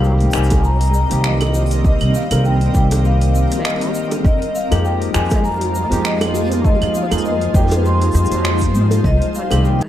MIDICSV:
0, 0, Header, 1, 6, 480
1, 0, Start_track
1, 0, Key_signature, -3, "minor"
1, 0, Tempo, 600000
1, 1477, Time_signature, 4, 2, 24, 8
1, 7861, End_track
2, 0, Start_track
2, 0, Title_t, "Vibraphone"
2, 0, Program_c, 0, 11
2, 41, Note_on_c, 0, 79, 85
2, 262, Note_off_c, 0, 79, 0
2, 283, Note_on_c, 0, 80, 86
2, 522, Note_on_c, 0, 82, 98
2, 527, Note_off_c, 0, 80, 0
2, 961, Note_on_c, 0, 77, 66
2, 963, Note_off_c, 0, 82, 0
2, 1004, Note_off_c, 0, 77, 0
2, 1012, Note_on_c, 0, 75, 79
2, 1353, Note_off_c, 0, 75, 0
2, 1488, Note_on_c, 0, 75, 98
2, 1726, Note_on_c, 0, 77, 86
2, 1729, Note_off_c, 0, 75, 0
2, 1945, Note_off_c, 0, 77, 0
2, 1965, Note_on_c, 0, 79, 93
2, 2185, Note_off_c, 0, 79, 0
2, 2204, Note_on_c, 0, 79, 87
2, 2310, Note_off_c, 0, 79, 0
2, 2448, Note_on_c, 0, 77, 95
2, 2870, Note_off_c, 0, 77, 0
2, 2879, Note_on_c, 0, 77, 69
2, 2919, Note_on_c, 0, 75, 87
2, 2923, Note_off_c, 0, 77, 0
2, 3266, Note_off_c, 0, 75, 0
2, 3406, Note_on_c, 0, 75, 93
2, 3643, Note_on_c, 0, 77, 92
2, 3648, Note_off_c, 0, 75, 0
2, 3884, Note_on_c, 0, 79, 95
2, 3887, Note_off_c, 0, 77, 0
2, 4123, Note_on_c, 0, 80, 99
2, 4128, Note_off_c, 0, 79, 0
2, 4355, Note_on_c, 0, 82, 105
2, 4367, Note_off_c, 0, 80, 0
2, 4838, Note_on_c, 0, 75, 93
2, 4850, Note_off_c, 0, 82, 0
2, 5186, Note_off_c, 0, 75, 0
2, 5327, Note_on_c, 0, 75, 108
2, 5546, Note_off_c, 0, 75, 0
2, 5568, Note_on_c, 0, 77, 101
2, 5673, Note_off_c, 0, 77, 0
2, 5807, Note_on_c, 0, 75, 86
2, 6046, Note_on_c, 0, 79, 96
2, 6049, Note_off_c, 0, 75, 0
2, 6152, Note_off_c, 0, 79, 0
2, 6289, Note_on_c, 0, 84, 95
2, 6971, Note_off_c, 0, 84, 0
2, 7246, Note_on_c, 0, 75, 102
2, 7465, Note_off_c, 0, 75, 0
2, 7487, Note_on_c, 0, 77, 104
2, 7729, Note_off_c, 0, 77, 0
2, 7731, Note_on_c, 0, 79, 99
2, 7861, Note_off_c, 0, 79, 0
2, 7861, End_track
3, 0, Start_track
3, 0, Title_t, "Ambient pad"
3, 0, Program_c, 1, 92
3, 0, Note_on_c, 1, 55, 76
3, 0, Note_on_c, 1, 60, 87
3, 0, Note_on_c, 1, 70, 76
3, 0, Note_on_c, 1, 75, 90
3, 3366, Note_off_c, 1, 55, 0
3, 3366, Note_off_c, 1, 60, 0
3, 3366, Note_off_c, 1, 75, 0
3, 3397, Note_on_c, 1, 53, 87
3, 3400, Note_on_c, 1, 65, 77
3, 3401, Note_on_c, 1, 56, 78
3, 3402, Note_on_c, 1, 63, 73
3, 5288, Note_off_c, 1, 70, 0
3, 5313, Note_on_c, 1, 72, 76
3, 7205, Note_off_c, 1, 53, 0
3, 7206, Note_off_c, 1, 65, 0
3, 7207, Note_off_c, 1, 56, 0
3, 7216, Note_off_c, 1, 72, 0
3, 7238, Note_on_c, 1, 48, 88
3, 7238, Note_on_c, 1, 55, 81
3, 7238, Note_on_c, 1, 70, 95
3, 7861, Note_off_c, 1, 48, 0
3, 7861, Note_off_c, 1, 55, 0
3, 7861, Note_off_c, 1, 63, 0
3, 7861, Note_off_c, 1, 70, 0
3, 7861, End_track
4, 0, Start_track
4, 0, Title_t, "Tine electric piano"
4, 0, Program_c, 2, 4
4, 0, Note_on_c, 2, 51, 97
4, 0, Note_on_c, 2, 55, 97
4, 0, Note_on_c, 2, 58, 89
4, 0, Note_on_c, 2, 60, 88
4, 0, Note_on_c, 2, 67, 101
4, 248, Note_off_c, 2, 51, 0
4, 250, Note_off_c, 2, 55, 0
4, 251, Note_off_c, 2, 58, 0
4, 253, Note_off_c, 2, 60, 0
4, 254, Note_off_c, 2, 67, 0
4, 271, Note_on_c, 2, 51, 96
4, 272, Note_on_c, 2, 55, 86
4, 277, Note_on_c, 2, 58, 88
4, 281, Note_on_c, 2, 60, 89
4, 283, Note_on_c, 2, 67, 101
4, 494, Note_off_c, 2, 51, 0
4, 495, Note_off_c, 2, 55, 0
4, 497, Note_off_c, 2, 58, 0
4, 499, Note_off_c, 2, 60, 0
4, 500, Note_off_c, 2, 67, 0
4, 879, Note_on_c, 2, 51, 80
4, 885, Note_on_c, 2, 55, 80
4, 891, Note_on_c, 2, 58, 80
4, 896, Note_on_c, 2, 60, 78
4, 902, Note_on_c, 2, 67, 95
4, 1813, Note_off_c, 2, 51, 0
4, 1816, Note_off_c, 2, 55, 0
4, 1819, Note_off_c, 2, 58, 0
4, 1821, Note_off_c, 2, 60, 0
4, 1824, Note_off_c, 2, 67, 0
4, 1845, Note_on_c, 2, 51, 72
4, 1849, Note_on_c, 2, 55, 73
4, 1852, Note_on_c, 2, 58, 64
4, 1853, Note_on_c, 2, 60, 68
4, 1858, Note_on_c, 2, 70, 78
4, 2168, Note_off_c, 2, 51, 0
4, 2170, Note_off_c, 2, 55, 0
4, 2172, Note_off_c, 2, 58, 0
4, 2172, Note_off_c, 2, 60, 0
4, 2175, Note_off_c, 2, 70, 0
4, 2187, Note_on_c, 2, 51, 75
4, 2192, Note_on_c, 2, 55, 71
4, 2200, Note_on_c, 2, 58, 68
4, 2205, Note_on_c, 2, 60, 67
4, 2212, Note_on_c, 2, 67, 88
4, 3379, Note_off_c, 2, 51, 0
4, 3382, Note_off_c, 2, 55, 0
4, 3386, Note_off_c, 2, 58, 0
4, 3388, Note_off_c, 2, 60, 0
4, 3392, Note_off_c, 2, 67, 0
4, 3768, Note_on_c, 2, 53, 96
4, 3770, Note_on_c, 2, 56, 88
4, 3774, Note_on_c, 2, 58, 90
4, 3778, Note_on_c, 2, 63, 91
4, 3780, Note_on_c, 2, 67, 108
4, 4090, Note_off_c, 2, 53, 0
4, 4091, Note_off_c, 2, 56, 0
4, 4093, Note_off_c, 2, 58, 0
4, 4095, Note_off_c, 2, 63, 0
4, 4096, Note_off_c, 2, 67, 0
4, 4111, Note_on_c, 2, 53, 97
4, 4113, Note_on_c, 2, 56, 92
4, 4118, Note_on_c, 2, 58, 88
4, 4119, Note_on_c, 2, 63, 86
4, 4122, Note_on_c, 2, 67, 105
4, 4334, Note_off_c, 2, 53, 0
4, 4335, Note_off_c, 2, 56, 0
4, 4338, Note_off_c, 2, 58, 0
4, 4339, Note_off_c, 2, 63, 0
4, 4340, Note_off_c, 2, 67, 0
4, 4718, Note_on_c, 2, 53, 88
4, 4725, Note_on_c, 2, 56, 84
4, 4732, Note_on_c, 2, 58, 77
4, 4737, Note_on_c, 2, 63, 85
4, 4741, Note_on_c, 2, 67, 100
4, 5652, Note_off_c, 2, 53, 0
4, 5656, Note_off_c, 2, 56, 0
4, 5660, Note_off_c, 2, 58, 0
4, 5662, Note_off_c, 2, 63, 0
4, 5664, Note_off_c, 2, 67, 0
4, 5681, Note_on_c, 2, 53, 78
4, 5686, Note_on_c, 2, 56, 69
4, 5688, Note_on_c, 2, 58, 69
4, 5692, Note_on_c, 2, 63, 67
4, 5695, Note_on_c, 2, 68, 82
4, 6006, Note_off_c, 2, 53, 0
4, 6009, Note_off_c, 2, 56, 0
4, 6010, Note_off_c, 2, 58, 0
4, 6012, Note_off_c, 2, 63, 0
4, 6014, Note_off_c, 2, 68, 0
4, 6026, Note_on_c, 2, 53, 72
4, 6030, Note_on_c, 2, 56, 70
4, 6037, Note_on_c, 2, 58, 68
4, 6045, Note_on_c, 2, 63, 71
4, 6049, Note_on_c, 2, 67, 85
4, 7219, Note_off_c, 2, 53, 0
4, 7221, Note_off_c, 2, 56, 0
4, 7224, Note_off_c, 2, 58, 0
4, 7228, Note_off_c, 2, 63, 0
4, 7230, Note_off_c, 2, 67, 0
4, 7603, Note_on_c, 2, 51, 96
4, 7606, Note_on_c, 2, 55, 86
4, 7609, Note_on_c, 2, 58, 85
4, 7612, Note_on_c, 2, 60, 90
4, 7616, Note_on_c, 2, 67, 106
4, 7861, Note_off_c, 2, 51, 0
4, 7861, Note_off_c, 2, 55, 0
4, 7861, Note_off_c, 2, 58, 0
4, 7861, Note_off_c, 2, 60, 0
4, 7861, Note_off_c, 2, 67, 0
4, 7861, End_track
5, 0, Start_track
5, 0, Title_t, "Upright bass"
5, 0, Program_c, 3, 32
5, 0, Note_on_c, 3, 36, 85
5, 230, Note_off_c, 3, 36, 0
5, 277, Note_on_c, 3, 36, 84
5, 831, Note_off_c, 3, 36, 0
5, 890, Note_on_c, 3, 36, 79
5, 1550, Note_off_c, 3, 36, 0
5, 1609, Note_on_c, 3, 36, 85
5, 1686, Note_off_c, 3, 36, 0
5, 1848, Note_on_c, 3, 36, 85
5, 2147, Note_off_c, 3, 36, 0
5, 2197, Note_on_c, 3, 36, 95
5, 2750, Note_off_c, 3, 36, 0
5, 3395, Note_on_c, 3, 41, 104
5, 3493, Note_off_c, 3, 41, 0
5, 3774, Note_on_c, 3, 41, 88
5, 4070, Note_off_c, 3, 41, 0
5, 4119, Note_on_c, 3, 41, 85
5, 4672, Note_off_c, 3, 41, 0
5, 4729, Note_on_c, 3, 41, 83
5, 5389, Note_off_c, 3, 41, 0
5, 5451, Note_on_c, 3, 41, 83
5, 5527, Note_off_c, 3, 41, 0
5, 5693, Note_on_c, 3, 41, 82
5, 5990, Note_off_c, 3, 41, 0
5, 6034, Note_on_c, 3, 41, 87
5, 6512, Note_off_c, 3, 41, 0
5, 6517, Note_on_c, 3, 41, 100
5, 6613, Note_off_c, 3, 41, 0
5, 6648, Note_on_c, 3, 41, 90
5, 6995, Note_off_c, 3, 41, 0
5, 6995, Note_on_c, 3, 44, 96
5, 7176, Note_off_c, 3, 44, 0
5, 7232, Note_on_c, 3, 36, 98
5, 7331, Note_off_c, 3, 36, 0
5, 7609, Note_on_c, 3, 36, 81
5, 7861, Note_off_c, 3, 36, 0
5, 7861, End_track
6, 0, Start_track
6, 0, Title_t, "Drums"
6, 33, Note_on_c, 9, 82, 32
6, 113, Note_off_c, 9, 82, 0
6, 164, Note_on_c, 9, 46, 31
6, 244, Note_off_c, 9, 46, 0
6, 267, Note_on_c, 9, 26, 75
6, 269, Note_on_c, 9, 82, 71
6, 347, Note_off_c, 9, 26, 0
6, 349, Note_off_c, 9, 82, 0
6, 403, Note_on_c, 9, 46, 61
6, 405, Note_on_c, 9, 82, 45
6, 411, Note_on_c, 9, 36, 111
6, 413, Note_on_c, 9, 60, 83
6, 483, Note_off_c, 9, 46, 0
6, 485, Note_off_c, 9, 82, 0
6, 491, Note_off_c, 9, 36, 0
6, 493, Note_off_c, 9, 60, 0
6, 513, Note_on_c, 9, 82, 35
6, 593, Note_off_c, 9, 82, 0
6, 646, Note_on_c, 9, 46, 49
6, 726, Note_off_c, 9, 46, 0
6, 751, Note_on_c, 9, 82, 86
6, 831, Note_off_c, 9, 82, 0
6, 887, Note_on_c, 9, 46, 59
6, 888, Note_on_c, 9, 82, 44
6, 967, Note_off_c, 9, 46, 0
6, 968, Note_off_c, 9, 82, 0
6, 992, Note_on_c, 9, 26, 85
6, 994, Note_on_c, 9, 82, 33
6, 1072, Note_off_c, 9, 26, 0
6, 1074, Note_off_c, 9, 82, 0
6, 1125, Note_on_c, 9, 46, 42
6, 1125, Note_on_c, 9, 75, 58
6, 1134, Note_on_c, 9, 60, 97
6, 1205, Note_off_c, 9, 46, 0
6, 1205, Note_off_c, 9, 75, 0
6, 1214, Note_off_c, 9, 60, 0
6, 1234, Note_on_c, 9, 82, 79
6, 1314, Note_off_c, 9, 82, 0
6, 1369, Note_on_c, 9, 46, 57
6, 1370, Note_on_c, 9, 82, 46
6, 1449, Note_off_c, 9, 46, 0
6, 1450, Note_off_c, 9, 82, 0
6, 1475, Note_on_c, 9, 82, 34
6, 1476, Note_on_c, 9, 36, 116
6, 1555, Note_off_c, 9, 82, 0
6, 1556, Note_off_c, 9, 36, 0
6, 1607, Note_on_c, 9, 46, 32
6, 1607, Note_on_c, 9, 75, 60
6, 1687, Note_off_c, 9, 46, 0
6, 1687, Note_off_c, 9, 75, 0
6, 1715, Note_on_c, 9, 82, 79
6, 1795, Note_off_c, 9, 82, 0
6, 1848, Note_on_c, 9, 46, 59
6, 1848, Note_on_c, 9, 75, 75
6, 1849, Note_on_c, 9, 82, 44
6, 1858, Note_on_c, 9, 60, 65
6, 1928, Note_off_c, 9, 46, 0
6, 1928, Note_off_c, 9, 75, 0
6, 1929, Note_off_c, 9, 82, 0
6, 1938, Note_off_c, 9, 60, 0
6, 1957, Note_on_c, 9, 82, 34
6, 2037, Note_off_c, 9, 82, 0
6, 2089, Note_on_c, 9, 46, 31
6, 2169, Note_off_c, 9, 46, 0
6, 2195, Note_on_c, 9, 82, 77
6, 2197, Note_on_c, 9, 36, 114
6, 2275, Note_off_c, 9, 82, 0
6, 2277, Note_off_c, 9, 36, 0
6, 2330, Note_on_c, 9, 46, 62
6, 2331, Note_on_c, 9, 82, 48
6, 2336, Note_on_c, 9, 60, 102
6, 2410, Note_off_c, 9, 46, 0
6, 2411, Note_off_c, 9, 82, 0
6, 2416, Note_off_c, 9, 60, 0
6, 2438, Note_on_c, 9, 82, 36
6, 2518, Note_off_c, 9, 82, 0
6, 2571, Note_on_c, 9, 46, 47
6, 2651, Note_off_c, 9, 46, 0
6, 2680, Note_on_c, 9, 82, 82
6, 2760, Note_off_c, 9, 82, 0
6, 2813, Note_on_c, 9, 46, 57
6, 2814, Note_on_c, 9, 82, 49
6, 2893, Note_off_c, 9, 46, 0
6, 2894, Note_off_c, 9, 82, 0
6, 2919, Note_on_c, 9, 26, 85
6, 2921, Note_on_c, 9, 82, 38
6, 2999, Note_off_c, 9, 26, 0
6, 3001, Note_off_c, 9, 82, 0
6, 3051, Note_on_c, 9, 46, 45
6, 3131, Note_off_c, 9, 46, 0
6, 3157, Note_on_c, 9, 82, 86
6, 3237, Note_off_c, 9, 82, 0
6, 3291, Note_on_c, 9, 46, 56
6, 3293, Note_on_c, 9, 82, 46
6, 3295, Note_on_c, 9, 60, 86
6, 3371, Note_off_c, 9, 46, 0
6, 3373, Note_off_c, 9, 82, 0
6, 3375, Note_off_c, 9, 60, 0
6, 3396, Note_on_c, 9, 36, 122
6, 3402, Note_on_c, 9, 82, 34
6, 3476, Note_off_c, 9, 36, 0
6, 3482, Note_off_c, 9, 82, 0
6, 3536, Note_on_c, 9, 46, 29
6, 3616, Note_off_c, 9, 46, 0
6, 3642, Note_on_c, 9, 82, 84
6, 3722, Note_off_c, 9, 82, 0
6, 3774, Note_on_c, 9, 46, 54
6, 3774, Note_on_c, 9, 60, 74
6, 3774, Note_on_c, 9, 75, 70
6, 3775, Note_on_c, 9, 82, 48
6, 3854, Note_off_c, 9, 46, 0
6, 3854, Note_off_c, 9, 60, 0
6, 3854, Note_off_c, 9, 75, 0
6, 3855, Note_off_c, 9, 82, 0
6, 3878, Note_on_c, 9, 82, 36
6, 3958, Note_off_c, 9, 82, 0
6, 4013, Note_on_c, 9, 46, 30
6, 4093, Note_off_c, 9, 46, 0
6, 4115, Note_on_c, 9, 26, 75
6, 4117, Note_on_c, 9, 82, 78
6, 4195, Note_off_c, 9, 26, 0
6, 4197, Note_off_c, 9, 82, 0
6, 4250, Note_on_c, 9, 60, 86
6, 4251, Note_on_c, 9, 36, 108
6, 4251, Note_on_c, 9, 46, 53
6, 4252, Note_on_c, 9, 82, 45
6, 4330, Note_off_c, 9, 60, 0
6, 4331, Note_off_c, 9, 36, 0
6, 4331, Note_off_c, 9, 46, 0
6, 4332, Note_off_c, 9, 82, 0
6, 4357, Note_on_c, 9, 82, 38
6, 4437, Note_off_c, 9, 82, 0
6, 4490, Note_on_c, 9, 46, 45
6, 4570, Note_off_c, 9, 46, 0
6, 4599, Note_on_c, 9, 82, 89
6, 4679, Note_off_c, 9, 82, 0
6, 4734, Note_on_c, 9, 46, 53
6, 4735, Note_on_c, 9, 82, 48
6, 4814, Note_off_c, 9, 46, 0
6, 4815, Note_off_c, 9, 82, 0
6, 4839, Note_on_c, 9, 26, 85
6, 4841, Note_on_c, 9, 82, 38
6, 4919, Note_off_c, 9, 26, 0
6, 4921, Note_off_c, 9, 82, 0
6, 4968, Note_on_c, 9, 60, 103
6, 4971, Note_on_c, 9, 46, 41
6, 4971, Note_on_c, 9, 75, 58
6, 5048, Note_off_c, 9, 60, 0
6, 5051, Note_off_c, 9, 46, 0
6, 5051, Note_off_c, 9, 75, 0
6, 5079, Note_on_c, 9, 82, 85
6, 5159, Note_off_c, 9, 82, 0
6, 5212, Note_on_c, 9, 46, 52
6, 5214, Note_on_c, 9, 82, 45
6, 5292, Note_off_c, 9, 46, 0
6, 5294, Note_off_c, 9, 82, 0
6, 5316, Note_on_c, 9, 36, 122
6, 5319, Note_on_c, 9, 82, 38
6, 5396, Note_off_c, 9, 36, 0
6, 5399, Note_off_c, 9, 82, 0
6, 5453, Note_on_c, 9, 46, 29
6, 5453, Note_on_c, 9, 75, 54
6, 5533, Note_off_c, 9, 46, 0
6, 5533, Note_off_c, 9, 75, 0
6, 5556, Note_on_c, 9, 82, 86
6, 5636, Note_off_c, 9, 82, 0
6, 5690, Note_on_c, 9, 60, 71
6, 5693, Note_on_c, 9, 46, 54
6, 5693, Note_on_c, 9, 75, 76
6, 5694, Note_on_c, 9, 82, 46
6, 5770, Note_off_c, 9, 60, 0
6, 5773, Note_off_c, 9, 46, 0
6, 5773, Note_off_c, 9, 75, 0
6, 5774, Note_off_c, 9, 82, 0
6, 5799, Note_on_c, 9, 82, 37
6, 5879, Note_off_c, 9, 82, 0
6, 5931, Note_on_c, 9, 46, 30
6, 6011, Note_off_c, 9, 46, 0
6, 6035, Note_on_c, 9, 36, 111
6, 6037, Note_on_c, 9, 82, 73
6, 6115, Note_off_c, 9, 36, 0
6, 6117, Note_off_c, 9, 82, 0
6, 6172, Note_on_c, 9, 46, 55
6, 6173, Note_on_c, 9, 82, 48
6, 6176, Note_on_c, 9, 60, 85
6, 6252, Note_off_c, 9, 46, 0
6, 6253, Note_off_c, 9, 82, 0
6, 6256, Note_off_c, 9, 60, 0
6, 6281, Note_on_c, 9, 82, 37
6, 6361, Note_off_c, 9, 82, 0
6, 6412, Note_on_c, 9, 46, 44
6, 6492, Note_off_c, 9, 46, 0
6, 6519, Note_on_c, 9, 82, 88
6, 6599, Note_off_c, 9, 82, 0
6, 6653, Note_on_c, 9, 46, 53
6, 6654, Note_on_c, 9, 82, 50
6, 6733, Note_off_c, 9, 46, 0
6, 6734, Note_off_c, 9, 82, 0
6, 6758, Note_on_c, 9, 26, 85
6, 6760, Note_on_c, 9, 82, 37
6, 6838, Note_off_c, 9, 26, 0
6, 6840, Note_off_c, 9, 82, 0
6, 6889, Note_on_c, 9, 36, 64
6, 6891, Note_on_c, 9, 46, 39
6, 6969, Note_off_c, 9, 36, 0
6, 6971, Note_off_c, 9, 46, 0
6, 6998, Note_on_c, 9, 82, 81
6, 7078, Note_off_c, 9, 82, 0
6, 7127, Note_on_c, 9, 60, 82
6, 7133, Note_on_c, 9, 46, 51
6, 7134, Note_on_c, 9, 82, 45
6, 7207, Note_off_c, 9, 60, 0
6, 7213, Note_off_c, 9, 46, 0
6, 7214, Note_off_c, 9, 82, 0
6, 7234, Note_on_c, 9, 36, 113
6, 7239, Note_on_c, 9, 82, 35
6, 7314, Note_off_c, 9, 36, 0
6, 7319, Note_off_c, 9, 82, 0
6, 7374, Note_on_c, 9, 46, 29
6, 7454, Note_off_c, 9, 46, 0
6, 7478, Note_on_c, 9, 82, 83
6, 7558, Note_off_c, 9, 82, 0
6, 7605, Note_on_c, 9, 60, 70
6, 7611, Note_on_c, 9, 46, 55
6, 7611, Note_on_c, 9, 75, 77
6, 7613, Note_on_c, 9, 82, 42
6, 7685, Note_off_c, 9, 60, 0
6, 7691, Note_off_c, 9, 46, 0
6, 7691, Note_off_c, 9, 75, 0
6, 7693, Note_off_c, 9, 82, 0
6, 7717, Note_on_c, 9, 82, 35
6, 7797, Note_off_c, 9, 82, 0
6, 7861, End_track
0, 0, End_of_file